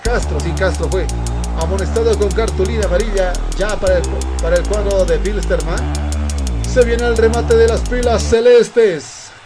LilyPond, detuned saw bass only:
\new Staff \with { instrumentName = "Detuned saw bass" } { \clef bass \time 4/4 \key g \minor \tempo 4 = 173 g,,8 d,2~ d,8 bes,,4~ | bes,,8 d,2~ d,8 d,4 | a,,8 ees,,2~ ees,,8 c,4~ | c,8 a,,4. g,,4. a,,8 |
g,,8 d,2~ d,8 bes,,4~ | bes,,8 d,2~ d,8 d,4 | }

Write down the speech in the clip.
Castro. Sí, Castro fue amonestado con cartulina amarilla ya para el, cuadro de Bilsterman. Se viene el remate de las pilas celestes.